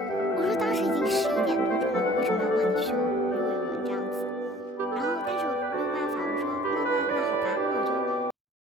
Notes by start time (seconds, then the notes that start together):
0.08 G2 G3 G4 E5 G5
0.20 B3 E5
0.31 G3 F#4 G5
0.43 B3 E5
0.54 G2 G3 E4 G5
0.66 B3 E5
0.78 G3 G5
0.90 B3 E5
1.00 C2 A3 G4 C5 E5
1.12 C2 E4 G5
1.24 C2 C4 D5 E5
1.35 C2 A3 C5
1.45 C2 E4 G5
1.58 C2 C4 E5
1.70 C2 A3 C5
1.81 C2 E4 C5 G5
1.92 D2 F#3 A4 B4 F#5
2.04 D2 D4 F#5
2.16 D2 A3 D5
2.27 D2 F#3 A4
2.39 D2 D4 A4 D5 F#5
2.51 D2 A3 D5
2.62 D2 F#3 A4
2.74 D2 D4 F#5
2.85 E2 B3 B4 G5
3.09 G4
3.32 D2 C4 F#4 D5
3.70 E4
3.82 G2 B3 G4 B4 D5
4.78 G2 B3 G4 G5 B5
4.91 A4
5.03 B4
5.25 E2 B3 D5 D6
5.62 B4
5.71 D2 D4 F#4 A5 D6
6.05 G4
6.15 F#4 B5 D6
6.19 F#2 E4
6.32 F#4
6.42 C6
6.64 G2 E4 G4 B5
6.76 A4
6.85 B4
7.10 A2 D5 A5 B5
7.46 C5
7.56 B2 D4 G4 G5 D6
7.80 C4
8.02 B3 G5 D6